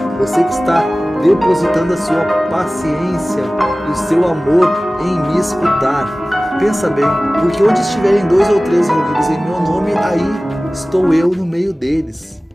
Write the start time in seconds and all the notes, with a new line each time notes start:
Already playing: G#2 C4 F4 F5
0.05 G#3
0.20 D#4
0.33 F#4 F#5
0.51 C4
0.68 G#3
0.76 G#4 G#5
0.85 D#4
1.00 D#3
1.15 C4
1.34 G#3
1.41 A#4 A#5
1.48 D#4
1.63 C2 D#4 C5 D#5
1.82 D#4
1.98 G#3
2.08 F4 F5
2.15 D#4
2.29 D#4 C5 D#5
2.48 G#3
2.64 C3
2.81 D#4
2.98 C3
3.14 D#4
3.29 G#3
3.46 D#4
3.58 C2 C5 G#5 C6
3.80 D#4
3.96 G#3
4.13 F#4
4.46 D#4
4.62 G#3 D#5 C6 D#6
4.82 F#4
4.99 C3
5.16 D#4
5.33 G#3
5.51 F#4
5.62 C#2 E6
5.66 E5 C#6
5.83 C#4
6.01 G#3
6.19 E4
6.32 F#5 F#6
6.52 C#4
6.69 G#3
6.87 E4
7.02 G#2 E5 C#6 E6
7.21 C#4
7.34 G#3 E4 E5
7.55 E4
7.65 E2 F#5
7.70 F#4
7.89 B3
8.06 G#3
8.23 E4
8.40 G#4 E5 G#5
8.60 B3
8.80 G#3
8.89 B4 B5
8.97 E4
9.15 F#2 A4 F#5 A5
9.38 A3
9.57 D#3
9.77 D#4
9.92 G#2
9.96 G#4 E5 G#5
10.20 C#4
10.41 C#3
10.62 E4
11.03 C#4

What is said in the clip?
você que está depositando a sua paciência e o seu amor em me escutar. Pensa bem, porque onde estiverem dois ou três reunidos em meu nome, aí estou eu no meio deles.